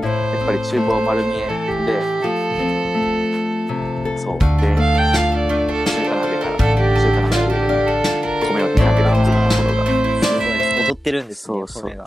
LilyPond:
<<
  \new Staff \with { instrumentName = "Fiddle" } { \time 3/4 \key d \minor \tempo 4 = 82 c''4 c''4 a'16 g'8. | a'2~ a'8 r8 | r8 f''16 g''16 f''16 d''8 a'16 a'16 c''8 bes'16 | a'16 g'8. f'16 g'8 a'8 bes'8 c''16 |
d''8 c''4. d''16 e''8. | }
  \new Staff \with { instrumentName = "Mandolin" } { \time 3/4 \key d \minor r2. | r2. | <a f''>16 d'16 a'16 d'16 f''16 a'16 <a f''>16 d'16 a'16 d'16 f''16 a'16 | <a f''>16 d'16 a'16 d'16 f''16 a'16 f''16 d'8 d'16 f''16 a'16 |
<a e''>16 e'16 c''16 e'16 e''16 c''16 <a e''>16 e'16 c''16 e'16 e''16 c''16 | }
  \new Staff \with { instrumentName = "Nylon-string guitar" } { \time 3/4 \key d \minor << { <e' a'>8 c'2 e'8 | f'8 c'2 a'8~ | a'4 f'8 d'8 f'8 a'8~ | a'4 d'8 d'8 f'8 a'8 |
<a c' e' c''>4 e'8 c'8 e'8 c''8 | } \\ { a,4 a4 e4 | f4 a4 c4 | d8 a2~ a8 | d2. |
a,8 a2~ a8 | } >> }
  \new Staff \with { instrumentName = "Fingered electric bass" } { \clef bass \time 3/4 \key d \minor r2. | r2. | d,2 r4 | a,,2 r4 |
a,,2 r4 | }
  \new DrumStaff \with { instrumentName = "Drums" } \drummode { \time 3/4 r4 r4 r4 | r4 r4 r4 | <hh bd>4 <hh sn>4 <hh sn>4 | <hh bd>4 <hh sn>4 <hh sn>4 |
<hh bd>4 <hh sn>4 <hh sn>4 | }
>>